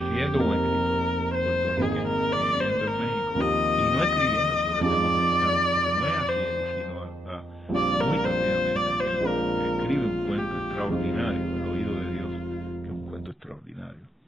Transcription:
0.00 0.33 F1 soft
0.00 0.34 A#3 soft
0.00 0.35 C4 soft
0.00 0.36 D#4 soft
0.00 0.36 G4 soft
0.00 0.42 G4 medium
0.34 1.76 F1 soft
0.34 1.76 A#3 soft
0.34 1.77 C4 soft
0.34 1.78 D#4 soft
0.39 1.78 G4 soft
0.39 1.34 A#4 medium
1.35 1.84 C5 medium
1.77 3.34 G#1 soft
1.77 3.34 A#3 soft
1.77 3.35 C4 soft
1.77 3.35 D#4 soft
1.82 3.36 G#4 soft
1.82 2.07 G#4 medium
2.07 2.34 A#4 medium
2.32 2.62 D5 medium
2.60 2.89 C5 medium
2.88 3.42 A#4 medium
3.35 4.80 D#2 soft
3.35 4.80 F3 soft
3.35 4.81 C4 soft
3.35 4.81 D#4 soft
3.40 4.82 G4 soft
3.40 4.86 D#5 medium
4.80 7.68 F2 soft
4.80 7.69 F3 soft
4.80 7.69 C4 soft
4.80 7.70 D#4 soft
4.85 7.70 G#4 soft
4.85 6.30 D5 medium
6.29 6.77 C5 medium
7.69 9.19 A#1 soft
7.69 9.20 G3 soft
7.69 9.20 C4 soft
7.69 9.21 D4 soft
7.74 9.22 F4 soft
7.74 8.02 D5 medium
8.01 8.26 A#4 medium
8.25 8.77 C5 medium
8.76 9.02 D5 medium
9.00 9.28 C5 medium
9.21 10.88 A#1 soft
9.21 10.88 G#3 soft
9.21 10.90 C4 soft
9.21 10.90 D4 soft
9.26 10.91 F4 soft
9.26 9.83 A#4 medium
9.82 10.39 F4 medium
10.38 10.95 G4 medium
10.88 13.27 F1 soft
10.88 13.27 G#3 soft
10.88 13.27 C4 soft
10.88 13.27 D#4 soft
10.94 13.27 F4 soft
10.94 12.67 F4 medium

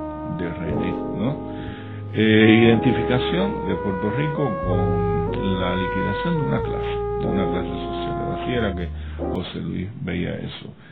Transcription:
0.00 0.64 D#2 medium
0.00 0.69 D#3 soft
0.00 0.64 F#3 soft
0.00 0.70 A#3 soft
0.00 0.71 C#4 soft
0.00 1.72 D#4 medium
0.00 0.71 F4 soft
0.66 1.63 G#1 medium
0.66 2.64 F#3 soft
0.66 2.64 A3 soft
0.72 2.66 C4 soft
0.72 2.67 D#4 soft
0.77 2.69 G#4 soft
1.67 2.61 G#2 medium
2.40 2.76 F#4 medium
2.61 4.57 C#2 medium
2.61 6.56 E3 soft
2.61 5.24 B3 soft
2.68 5.26 C#4 soft
2.68 6.61 D#4 soft
2.73 6.62 G#4 soft
2.73 3.39 G#4 medium
3.38 3.74 A#4 medium
3.73 4.39 B4 medium
4.38 4.74 C#5 medium
4.63 6.55 G#1 medium
4.72 5.29 G#4 medium
5.26 6.57 B3 soft
5.26 6.58 C#4 soft
5.26 6.59 F#4 soft
5.26 5.37 A#4 medium
5.36 6.37 B4 medium
6.35 6.66 A#4 medium
6.58 8.51 A#1 medium
6.64 7.27 G#4 medium
7.22 8.54 F3 soft
7.22 8.55 A#3 soft
7.22 8.55 C4 soft
7.22 8.56 C#4 soft
7.28 8.57 G#4 medium
7.28 7.57 G#4 medium
7.65 8.85 F4 medium
8.55 9.36 D#2 medium
9.19 9.36 F3 soft
9.19 9.36 C4 soft
9.19 9.36 C#4 soft
9.19 9.36 D#4 soft
9.24 9.36 G4 soft
9.31 9.36 F4 medium

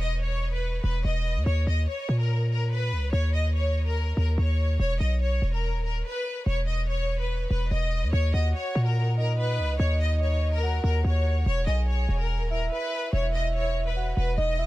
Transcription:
0.00 0.80 E1 loud
0.00 0.17 D#5 medium
0.22 0.51 C#5 medium
0.53 0.82 B4 medium
0.83 1.04 E1 loud
0.83 1.00 B4 medium
1.05 1.37 E1 loud
1.05 1.44 D#5 medium
1.36 1.46 E2 loud
1.46 1.66 D#2 loud
1.46 1.62 C#5 loud
1.67 1.87 D#2 loud
1.67 1.84 D#5 medium
1.88 2.17 C#5 medium
2.09 2.93 A#2 loud
2.19 2.48 A#4 medium
2.50 2.67 A#4 medium
2.71 3.10 B4 medium
2.92 3.12 C#2 loud
3.12 4.13 D#2 loud
3.12 3.29 C#5 loud
3.34 3.51 D#5 medium
3.54 3.84 C#5 medium
3.86 4.15 A#4 medium
4.17 4.37 D#2 loud
4.17 4.34 A#4 medium
4.38 4.78 D#2 loud
4.38 4.77 C#5 medium
4.80 5.00 E1 loud
4.80 4.96 C#5 loud
5.00 5.40 B1 loud
5.00 5.17 D#5 medium
5.21 5.51 C#5 medium
5.42 5.75 E1 loud
5.53 5.82 A#4 medium
5.73 6.03 D#1 loud
5.84 6.00 A#4 medium
6.05 6.44 B4 medium
6.46 7.46 E1 loud
6.46 6.63 C#5 loud
6.67 6.83 D#5 medium
6.88 7.17 C#5 medium
7.19 7.48 B4 medium
7.50 7.70 E1 loud
7.50 7.66 B4 medium
7.71 8.04 E1 loud
7.71 8.10 D#5 medium
8.02 8.12 E2 loud
8.12 8.33 D#2 loud
8.12 8.29 C#5 loud
8.34 8.54 D#2 loud
8.34 8.51 D#5 medium
8.34 9.13 F#5 medium
8.55 8.84 C#5 medium
8.75 9.60 A#2 loud
8.85 9.15 A#4 medium
9.17 9.34 A#4 medium
9.17 9.76 D#5 medium
9.38 9.77 B4 loud
9.59 9.78 C#2 loud
9.78 10.80 D#2 loud
9.78 9.95 C#5 loud
9.78 10.59 D#5 loud
10.01 10.17 D#5 medium
10.21 10.50 C#5 medium
10.52 10.82 A#4 medium
10.63 11.42 F#5 medium
10.84 11.04 D#2 loud
10.84 11.00 A#4 medium
11.04 11.44 D#2 loud
11.04 11.44 C#5 medium
11.46 11.66 E1 loud
11.46 11.63 C#5 loud
11.67 12.07 B1 loud
11.67 11.83 D#5 medium
11.67 12.46 G#5 medium
11.88 12.17 C#5 medium
12.09 12.41 E1 loud
12.19 12.49 A#4 medium
12.40 12.70 D#1 loud
12.50 12.67 A#4 medium
12.50 13.09 E5 medium
12.71 13.10 B4 loud
13.13 14.13 E1 loud
13.13 13.29 C#5 loud
13.13 13.92 E5 loud
13.34 13.50 D#5 medium
13.55 13.84 C#5 medium
13.86 14.15 B4 medium
13.96 14.35 F#5 medium
14.16 14.37 E1 loud
14.16 14.33 B4 medium
14.38 14.66 E1 loud
14.38 14.57 D#5 loud
14.38 14.66 D#5 medium
14.59 14.66 E5 medium

